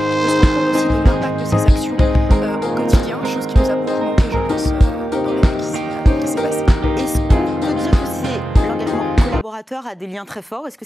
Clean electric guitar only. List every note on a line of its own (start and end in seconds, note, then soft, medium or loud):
0.00 0.27 G#3 medium
0.00 0.27 C4 medium
0.00 0.26 D#4 medium
0.00 0.25 G#4 medium
0.26 0.72 G#3 medium
0.26 0.73 C4 medium
0.26 0.74 D#4 medium
0.26 0.73 G#4 medium
0.73 1.04 G#3 medium
0.73 1.04 C4 medium
0.73 1.05 D#4 medium
0.73 1.05 G#4 medium
1.04 1.52 G#2 medium
1.04 1.52 D#3 medium
1.04 1.52 G#3 medium
1.04 1.52 C4 medium
1.04 1.51 D#4 medium
1.04 1.49 G#4 loud
1.51 1.97 G#3 medium
1.51 1.98 C4 medium
1.51 1.99 D#4 medium
1.51 1.98 G#4 medium
1.98 2.28 G#3 medium
1.98 2.29 C4 medium
1.98 2.30 D#4 medium
1.98 2.31 G#4 medium
2.29 2.77 G#3 medium
2.29 2.77 C4 medium
2.29 2.77 D#4 medium
2.29 2.75 A#4 medium
2.76 3.23 C4 soft
2.76 3.23 D#4 medium
2.76 3.24 A#4 medium
3.23 3.53 G#3 medium
3.23 3.54 C4 medium
3.23 3.55 D#4 medium
3.23 3.56 A#4 loud
3.54 4.02 G#3 medium
3.54 4.02 C4 medium
3.54 4.02 D#4 medium
3.54 4.00 A#4 medium
4.01 4.33 C4 medium
4.01 4.32 D#4 medium
4.01 4.31 A#4 medium
4.32 4.48 G#3 medium
4.32 4.49 C4 medium
4.32 4.49 D#4 medium
4.32 4.49 A#4 medium
4.48 5.73 D#3 medium
4.48 5.27 A#3 medium
4.48 5.28 D#4 medium
4.48 5.25 G4 medium
5.26 5.73 A#3 medium
5.26 5.74 D#4 medium
5.26 5.74 G4 medium
5.73 6.03 D#3 medium
5.73 6.04 A#3 medium
5.73 6.05 D#4 medium
5.73 6.06 G4 loud
6.05 6.52 D#3 medium
6.05 6.52 A#3 medium
6.05 6.52 D#4 medium
6.05 6.50 G4 medium
6.51 6.83 A#3 soft
6.51 6.82 D#4 medium
6.51 6.81 G4 medium
6.83 7.28 D#3 medium
6.83 7.30 A#3 medium
6.83 7.30 D#4 medium
6.83 7.30 G4 medium
7.29 7.77 D#3 medium
7.29 7.77 G#3 medium
7.29 7.76 C4 medium
7.29 7.75 F4 medium
7.76 8.23 D#3 soft
7.76 8.23 G#3 soft
7.76 8.24 C4 medium
7.76 8.24 F4 medium
8.23 8.55 F2 medium
8.23 8.55 C3 loud
8.23 8.53 D#3 medium
8.23 8.54 G#3 medium
8.23 8.55 C4 loud
8.23 8.56 F4 medium
8.54 9.02 D#3 medium
8.54 9.02 G#3 medium
8.54 9.01 C4 medium
8.54 9.00 F4 medium
9.01 9.33 D#3 medium
9.01 9.32 G#3 soft
9.01 9.32 C4 medium
9.01 9.31 F4 medium
9.32 9.41 F2 medium
9.32 9.41 C3 medium
9.32 9.41 D#3 medium
9.32 9.41 G#3 medium
9.32 9.41 C4 medium
9.32 9.41 F4 medium